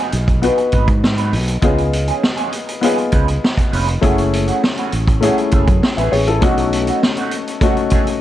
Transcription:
Already playing: B3 D#4 F#4 G#4
0.00 F#3
0.12 B1, muted clean electric guitar stroke, closed hi-hat
0.27 muted clean electric guitar stroke, kick, closed hi-hat
0.42 F#3 B3 D#4 F#4 G#4 B4, closed hi-hat
0.58 muted clean electric guitar stroke, closed hi-hat
0.72 G#1 F#3 B3 D#4 B4, kick, closed hi-hat
0.88 G#2, muted clean electric guitar stroke, kick, closed hi-hat
1.03 muted clean electric guitar stroke, snare
1.18 F#3 B3 D#4 B4, closed hi-hat
1.32 B1, muted clean electric guitar stroke, open hi-hat
1.48 muted clean electric guitar stroke, closed hi-hat
1.62 C#2 F3 B3 C#4 D#4 F4 G#4, kick, closed hi-hat
1.78 closed hi-hat
1.93 muted clean electric guitar stroke, closed hi-hat
2.08 F3 B3 C#4 G#4, closed hi-hat
2.23 muted clean electric guitar stroke, snare
2.37 F3 B3 C#4 G#4, closed hi-hat
2.52 muted clean electric guitar stroke, closed hi-hat
2.67 muted clean electric guitar stroke, closed hi-hat
2.81 F3 B3 C#4 D#4 F4 G#4, closed hi-hat
2.97 muted clean electric guitar stroke, closed hi-hat
3.12 C#2 F3 B3 C#4 B4, kick, closed hi-hat
3.28 muted clean electric guitar stroke, closed hi-hat
3.44 snare
3.57 muted clean electric guitar stroke, kick, closed hi-hat
3.72 F1 F3 B3 C#4 B4, open hi-hat
3.88 muted clean electric guitar stroke, closed hi-hat
4.01 F#1 E3 A3 C#4 E4 F#4 G#4, kick, closed hi-hat
4.18 closed hi-hat
4.33 muted clean electric guitar stroke, closed hi-hat
4.47 E3 A3 C#4 F#4, closed hi-hat
4.63 muted clean electric guitar stroke, snare
4.77 E3 A3 C#4 F#4, closed hi-hat
4.92 A1, muted clean electric guitar stroke, closed hi-hat
5.08 muted clean electric guitar stroke, kick, closed hi-hat
5.21 E3 A3 C#4 E4 F#4 G#4, closed hi-hat
5.38 muted clean electric guitar stroke, closed hi-hat
5.51 F#1 E3 A3 C#4 G#4, kick, closed hi-hat
5.67 F#2, muted clean electric guitar stroke, kick, closed hi-hat
5.83 muted clean electric guitar stroke, snare
5.97 A1 E3 A3 C#4 G#4 B4 E5, closed hi-hat
6.12 A1 G#4 C#5, muted clean electric guitar stroke, open hi-hat
6.28 E4 A4, muted clean electric guitar stroke, closed hi-hat
6.41 B1 F#3 A3 C#4 D#4 F#4, kick, closed hi-hat
6.58 closed hi-hat
6.73 muted clean electric guitar stroke, closed hi-hat
6.87 F#3 A3 D#4 F#4, closed hi-hat
7.03 muted clean electric guitar stroke, snare
7.17 F#3 A3 D#4 F#4, closed hi-hat
7.31 muted clean electric guitar stroke, closed hi-hat
7.47 muted clean electric guitar stroke, closed hi-hat
7.61 F#3 A3 C#4 D#4 F#4, kick, closed hi-hat
7.77 muted clean electric guitar stroke, closed hi-hat
7.90 F#3 A3 D#4 G#4, kick, closed hi-hat
8.07 muted clean electric guitar stroke, closed hi-hat

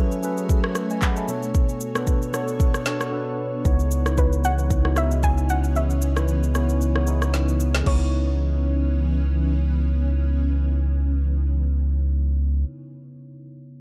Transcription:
Already playing: F#3 A3 C#4 F#4 G#4 A4 B4 C#5 E5 G#5
0.12 shaker
0.22 F#3 C#4 G#4 A4 B4, shaker
0.37 shaker
0.49 kick, shaker
0.64 cross-stick
0.75 cross-stick, shaker
0.90 D#5 G#5, shaker
1.02 F#5 B5, kick, clap, shaker
1.17 E5 A5, shaker
1.28 B2 B3 D4 A4 C#5, shaker
1.43 shaker
1.55 kick, shaker
1.69 shaker
1.81 shaker
1.95 B2 B3 D4 A4 B4, cross-stick, shaker
2.07 kick, shaker
2.22 shaker
2.33 B2 B3 D4 A4 C#5, cross-stick, shaker
2.48 shaker
2.60 kick, shaker
2.74 cross-stick, shaker
2.85 B2 B3 D4 A4 C#5, snare, shaker
3.01 cross-stick, shaker
3.12 B2 B3 D4 A4 B4
3.64 C#2 C#3 E3 B3 C#4 D#4 E4 C#5, kick, shaker
3.79 shaker
3.91 shaker
4.05 C#3 B3 D#4 E4 C#5, cross-stick, shaker
4.18 B4, kick, shaker
4.33 shaker
4.43 C#3 B3 D#4 E4 C#5 F#5, shaker
4.59 shaker
4.70 kick, shaker
4.84 C#3 B3 D#4 E4 F#4, cross-stick
4.96 C#3 B3 D#4 E4 D#5 E5, cross-stick, shaker
5.11 shaker
5.23 G#5, kick, shaker
5.38 shaker
5.49 F#5, shaker
5.64 shaker
5.75 C#3 B3 C#4 E4 C#5 E5, shaker
5.90 shaker
6.02 shaker
6.16 C#3 B3 C#4 E4 B4, cross-stick, shaker
6.28 shaker
6.43 shaker
6.54 C#3 B3 C#4 E4 C#5, cross-stick, shaker
6.69 shaker
6.81 shaker
6.95 C#3 B3 D#4 E4 C#5, cross-stick
7.06 C#3 B3 D#4 E4 G#4, shaker
7.22 cross-stick, shaker
7.34 snare, shaker
7.48 shaker
7.60 shaker
7.75 snare, shaker
7.82 C#3 B3
7.86 C#2 E3 B3 C#4 D#4 E4 C#5, kick, crash
7.91 C#5

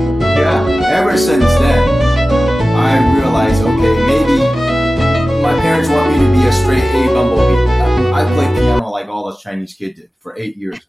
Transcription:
Already playing: B1
0.06 G#3 B3 E4
0.20 F#1 F#3 A3 C#4 F#4 E5 E6
0.37 A3 C#4 F#4 D5 D6
0.49 F#3 A3 C#4 F#4 C#5 C#6
0.66 C#2 A3 C#4 F#4 E5 E6
0.79 C#2 F#3 A3 C#4 F#4 F#5 F#6
0.97 A3 C#4 F#4
1.10 F#3 A3 C#4 F#4
1.26 A3 C#4 F#4
1.40 E1 E3 G#3 B3 D4 D5 D6
1.56 G#3 B3 D4 C#5
1.69 E3 G#3 B3 D4 B4 B5
1.86 B1 G#3 B3 D4 C#5 C#6
1.99 B1 E3 G#3 B3 D4 D5 D6
2.16 G#3 B3 D4 E5 E6
2.29 E3 G#3 B3 D4 C#5 C#6
2.46 G#3 B3 D4 B4
2.59 A1 A2 E3 A3 C#4 E4 A4 A5
2.76 A3 C#4 E4
2.87 A2 E3 A3 C#4 A5 B5
2.91 E4
3.06 E2 A3 C#4 E4
3.17 E2 E3 A3 C#4 G#5 A5
3.22 E4
3.35 G#1 A3 C#4 E4
3.48 F#1 A2 E3 A3 C#4 E4
3.65 E1 A3 C#4 E4 A4 A5
3.76 E1 E3 G#3 B3 E4 B4 B5 C#6
3.94 G#3 B3 E4 B4 B5
4.08 E3 G#3 B3 E4 C#5 C#6
4.24 G#3 B3 E4 B4 B5
4.37 B1 E3 G#3 B3 E4 C#5 C#6
4.54 G#3 B3 E4 D#5 D#6
4.68 E3 G#3 B3 E4 E5 E6
4.83 G#3 B3 E4
4.97 E1 E3 A3 C#4 E4 E5 E6
5.14 A3 C#4 E4 D#5 D#6
5.28 E3 A3 C#4 E4 C#5 C#6
5.44 A3 C#4 E4 B4 B5
5.57 E2 E3 A3 C#4 E4 A4 A5
5.73 C#4 E4 B4 B5
5.77 A3
5.87 E3 A3 C#4 E4 A4 A5
6.04 A3 C#4 E4 F#4 F#5
6.14 F#1 F#3 G#4 A4 G#5
6.18 A3 C#4 F#4
6.34 A3 F#4 G#4 G#5
6.47 F#3 A3 C#4 F#4 A4 A5
6.64 A3 C#4 F#4 G#4 G#5
6.77 C#2 F#3 A3 C#4 F#4 A4 A5
6.94 A3 C#4 F#4 B4
7.07 F#3 A3 C#4 F#4 C#5 C#6
7.24 A3 C#4 F#4
7.36 B1 B3 D#4 F#4 B4 C#5 C#6
7.53 D#4 F#4 B4 B5
7.66 B3 D#4 F#4 A4 B4 A5
7.82 D#4 F#4 G#4 B4 G#5
7.96 F#2 B3 D#4 F#4 B4 F#5
8.13 D#4 F#4 G#4 B4 G#5
8.26 B3 D#4 F#4 B4 F#5
8.42 D#4 F#4 A4 B4 A5
8.54 B1 B3 D#4 F#4 B4 B5
8.72 D#4 F#4 B4

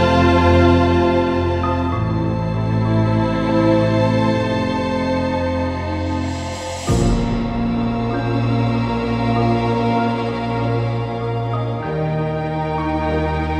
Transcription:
Already playing: F1 F2 C3 A3 C4 F4 C5 A5 F6 F#6
0.38 F2
1.31 F2
1.62 F2 D#6
1.92 A1 A2 C3 A3 C4 E4 C5 A5 C7
2.24 A2
2.54 A2 C#7
2.85 A2
3.16 A2
3.48 A2 C5
3.79 A2
4.09 A2
4.40 F1 F2 D#4, cymbal swell
4.72 F2
5.02 F2
5.34 F2
5.64 F2
5.95 F2
6.26 F2
6.87 A#1 A#2 A#3 C#4 F4 A#4 F5 A#5 E6, impact
7.19 A#3
7.50 A#2
7.81 A#2
8.11 A#2 A#3 C#4 F4 G6
8.42 A#2
8.74 A#2
9.05 A#2
9.35 A#2 A#3 C#4 F4
9.66 A#3
9.98 A#2 F6
10.29 A#2
10.59 A#2 A#3 C#4 F4
10.90 A#2
11.21 A#2
11.52 A#2 D#5 D#6
11.83 D#2 A#2 D#3 G3 A#3 D#4 A#4 G5
12.13 D#4
12.44 D#3
12.75 D#3 C#6
13.07 A#2 D#3 G3 A#3 D#4
13.37 D#3

